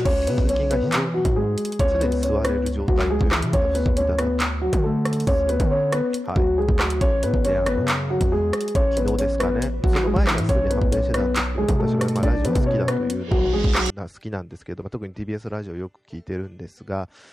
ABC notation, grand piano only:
X:1
M:4/4
L:1/8
Q:1/4=138
K:C#phr
V:1 name="Grand piano"
[Cc] [B,B] [Cc] [B,B] z [F,F] [G,G]2 | [Cc] [B,B] [Cc] [B,B] z [F,F] [G,G] [E,E] | [Cc] [B,B] [Cc] [B,B] z [F,F] [A,A]2 | [Cc] [B,B] [Cc] [B,B] z [F,F] [G,G] [F,F] |
[Cc] [B,B] [Cc] [B,B] z [F,F] [G,G]2 | [Cc] [B,B] [Cc] [B,B] z [F,F] [G,G] [E,E] | [Cc] [B,B] [Cc] [B,B] z [G,G] [A,A]2 | [Dd] [B,B] [Cc] [B,B] z [F,F] [G,G] [F,F] |]